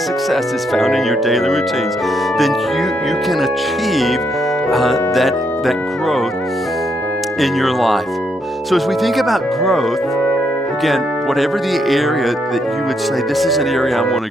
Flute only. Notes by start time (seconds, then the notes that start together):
Already playing: F#5
0.72 E5
1.04 D5
1.36 C#5
1.69 B4
2.02 B5
2.35 A5
2.67 G#5
4.00 F#5
4.67 D#5
5.99 F#5
6.67 G#5
7.37 B5
7.70 C#6
8.05 B5
8.40 A5
8.73 E4
9.39 C#5
9.56 D5
9.73 B4
9.89 C#5
10.05 B4
10.69 A4
11.66 G#4
12.00 F#4
12.32 A4
12.50 F#4
12.65 E4
12.98 G#4
13.14 B4
13.30 C#5
13.47 D5
13.62 B4
13.79 C#5
13.94 B4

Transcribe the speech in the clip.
success is found in your daily routines, then you, you can achieve uh, that, that growth in your life. So, as we think about growth, again, whatever the area that you would say, this is an area I want to